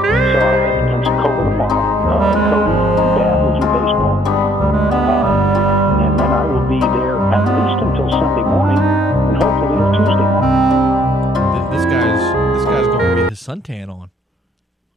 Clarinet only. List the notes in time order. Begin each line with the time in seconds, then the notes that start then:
0.03 C5
2.04 F3
2.19 G3
2.35 G#3
2.67 F3
4.59 G3
4.73 G#3
4.91 B3
5.23 G3
7.16 G3
7.31 G#3
7.46 B3
8.45 C4
8.63 D4
8.81 D#4
9.75 G3
9.92 G#3
10.08 G3
10.42 C4
11.69 E4
12.19 F4
12.34 G#4
12.66 G#4
12.99 A#4
13.16 A#4